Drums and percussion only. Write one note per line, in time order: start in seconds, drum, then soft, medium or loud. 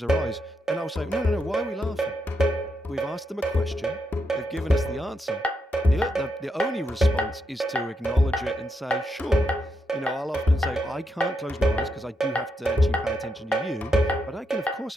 0.09 cowbell medium
0.09 djembe bass medium
0.68 cowbell soft
0.96 djembe tone medium
1.12 cowbell soft
1.12 djembe slap soft
1.25 djembe bass medium
1.41 djembe tone soft
1.54 cowbell soft
1.83 djembe slap soft
1.83 djembe tone medium
1.99 cowbell soft
2.27 djembe slap soft
2.27 djembe tone soft
2.40 cowbell medium
2.40 djembe bass medium
2.85 djembe tone soft
2.98 cowbell soft
3.42 cowbell soft
3.42 djembe slap soft
3.55 djembe bass medium
3.71 djembe tone soft
3.84 cowbell soft
4.13 djembe slap soft
4.13 djembe tone medium
4.30 cowbell soft
4.57 djembe slap soft
4.57 djembe tone soft
4.70 bombo low medium
4.70 cowbell medium
4.70 djembe bass medium
4.86 djembe tone medium
5.28 cowbell soft
5.45 bombo rim medium
5.73 cowbell soft
5.73 djembe slap medium
5.85 bombo low medium
5.85 djembe slap soft
5.85 djembe bass medium
6.02 bombo rim medium
6.02 djembe slap soft
6.02 djembe tone soft
6.15 cowbell soft
6.60 bombo rim medium
6.60 cowbell soft
6.88 djembe slap soft
7.01 bombo low medium
7.01 cowbell medium
7.01 djembe bass medium
7.17 bombo rim medium
7.17 djembe tone soft
7.60 cowbell soft
7.76 bombo rim medium
8.04 cowbell soft
8.04 djembe slap soft
8.17 bombo low medium
8.17 djembe slap soft
8.17 djembe bass medium
8.33 bombo rim medium
8.33 djembe slap soft
8.47 cowbell soft
8.91 bombo rim medium
8.91 cowbell soft
9.20 djembe slap medium
9.32 bombo low medium
9.32 cowbell medium
9.32 djembe bass medium
9.49 bombo rim medium
9.49 djembe tone medium
9.90 cowbell soft
10.06 bombo rim medium
10.34 cowbell soft
10.34 djembe slap medium
10.47 bombo low medium
10.47 djembe slap soft
10.47 djembe bass medium
10.63 bombo rim medium
10.63 djembe tone medium
10.76 cowbell soft
11.21 bombo rim medium
11.21 cowbell soft
11.50 djembe slap medium
11.61 bombo low medium
11.61 cowbell medium
11.61 djembe bass medium
11.78 bombo rim medium
11.78 djembe slap soft
11.78 djembe tone soft
12.21 cowbell soft
12.36 bombo rim medium
12.36 djembe slap soft
12.65 bombo rim soft
12.65 cowbell soft
12.65 djembe slap medium
12.77 bombo low medium
12.77 djembe bass medium
12.94 bombo rim medium
12.94 djembe slap soft
12.94 djembe tone medium
13.07 cowbell soft
13.23 bombo rim soft
13.36 djembe slap soft
13.52 bombo rim medium
13.52 cowbell soft
13.52 djembe slap soft
13.81 djembe slap medium
13.93 bombo low medium
13.93 cowbell medium
13.93 djembe bass medium
14.10 bombo rim medium
14.10 djembe tone medium
14.51 cowbell soft
14.67 bombo rim medium